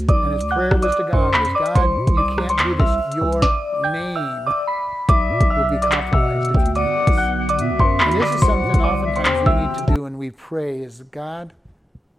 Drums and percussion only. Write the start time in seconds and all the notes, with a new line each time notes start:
0.09 kick, closed hi-hat
0.41 closed hi-hat
0.71 kick, cross-stick
0.82 closed hi-hat
0.92 closed hi-hat
1.13 kick
1.34 clap
1.45 closed hi-hat
1.66 closed hi-hat
1.75 kick, closed hi-hat
2.07 kick, closed hi-hat
2.38 cross-stick
2.49 closed hi-hat
2.59 clap, closed hi-hat
2.80 kick
3.11 closed hi-hat
3.32 closed hi-hat
3.42 kick, snare, closed hi-hat
5.09 kick, closed hi-hat
5.41 kick, closed hi-hat
5.82 closed hi-hat
5.92 clap, closed hi-hat
6.13 kick
6.45 closed hi-hat
6.54 kick
6.66 closed hi-hat
6.75 closed hi-hat
7.07 kick, closed hi-hat
7.49 closed hi-hat
7.59 closed hi-hat
7.79 kick
8.00 clap
8.11 closed hi-hat
8.21 clap
8.32 closed hi-hat
8.42 kick, closed hi-hat
8.74 kick, closed hi-hat
9.16 closed hi-hat
9.25 clap, closed hi-hat
9.46 kick
9.78 closed hi-hat
9.88 kick